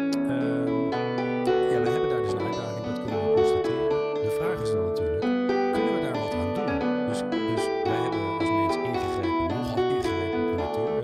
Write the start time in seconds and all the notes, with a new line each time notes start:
Already playing: A2 E3 C#4
0.12 E2
0.41 A3
0.67 E4
0.92 B2 D3 B3
1.18 G4
1.47 D3 F#4
1.74 B3
1.86 F#4
2.28 F#2 D4
2.40 E4
2.52 D4
2.84 B3
3.08 D2 D3 D4
3.12 A3
3.37 F#4
3.64 D3 E4
3.90 D4
4.15 D4
4.44 A2 A3
4.98 D4
5.22 G2 B3
5.49 G4
5.74 D3 E4
6.14 D4
6.31 B3
6.57 D3
6.68 C#4
6.81 F#2 B3
7.10 G2
7.32 E4
7.36 A2
7.57 G4
7.85 E3 F#4
8.12 E4
8.40 E4
8.69 E2 G4
8.94 F#4
9.23 E4
9.50 B2 D4
9.77 F#4
10.04 D3 E4
10.32 B3
10.58 D2 D4
10.87 A3